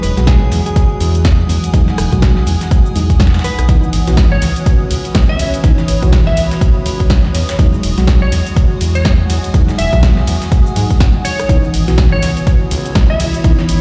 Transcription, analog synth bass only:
0.03 E1
0.17 B1
0.42 B1
0.52 E2
1.00 E2
1.49 E2
1.74 E2
1.98 E1
2.12 B1
2.37 B1
2.47 E2
2.95 E2
3.59 B1
3.69 C#2
3.93 G#1
4.07 B1
4.32 G#1
4.42 C#2
4.91 C#2
5.39 C#2
5.64 C#2
5.88 G#1
6.03 B1
6.27 G#1
6.37 C#2
6.86 C#2
7.34 E2
7.59 E2
7.83 E1
7.98 B1
8.22 B1
8.32 E2
8.81 E2
9.30 E2
9.54 E2
9.79 E1
9.93 B1
10.17 B1
10.27 E2
10.76 G#2
11.49 C#2
11.74 G#1
11.88 B1
12.12 G#1
12.22 C#2
12.71 C#2
13.20 C#2
13.44 C#2
13.69 G#1

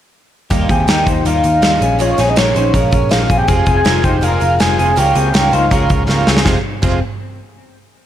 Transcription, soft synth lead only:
0.70 G5
1.27 F5
2.01 C#5
2.30 D#5
2.37 C#5
3.11 F5
3.38 G5
3.48 G#5
3.77 G#5
4.04 G5
4.24 F5
4.60 G#5
4.78 G#5
4.98 G5
5.53 F5

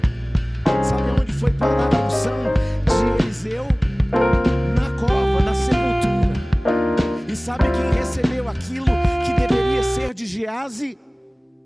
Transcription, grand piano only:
0.65 C4 C#4 D#4 G#4
1.61 C4 C#4 D#4 G#4
1.93 G#4 F5
2.13 G4 D#5
2.45 D#4 C5
2.87 A#3 C4 F4 A4
4.13 A#3 C4 F4 A4
4.21 A#4
6.65 A#3 D4 D#4 F4
7.59 G3 C4 E4 F4

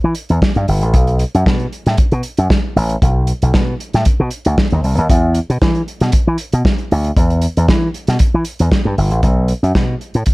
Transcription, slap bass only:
0.04 E3
0.30 E2
0.56 G2
0.68 G1
0.83 A1
0.94 B1
1.35 F#2
1.47 B2
1.86 A2
1.99 muted slap bass stroke
2.12 B2
2.38 F#2
2.76 A1
3.02 B1
3.42 B1
3.55 B2
3.94 A2
4.06 muted slap bass stroke
4.20 B2
4.46 D2
4.72 D#2
4.84 C2
4.98 D#2
5.10 E2
5.50 B2
5.62 E3
6.01 B2
6.27 E3
6.53 B2
6.92 D2
7.17 E2
7.57 E2
7.69 E3
8.08 B2
8.34 E3
8.60 E2
8.85 G2
8.98 G1
9.11 A1
9.23 B1
9.63 F#2
9.75 B2
10.15 A2
10.27 muted slap bass stroke

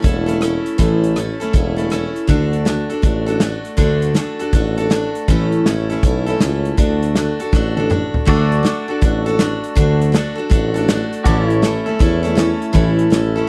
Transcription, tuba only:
0.04 E1
0.79 A1
1.54 E1
2.29 D2
3.04 A1
3.78 D2
4.53 A1
5.28 A1
5.65 A1
6.03 B1
6.40 C#2
6.78 D2
7.53 A1
8.28 D2
9.02 A1
9.77 D2
10.51 A1
11.26 A1
12.00 E2
12.75 A1
13.11 A1

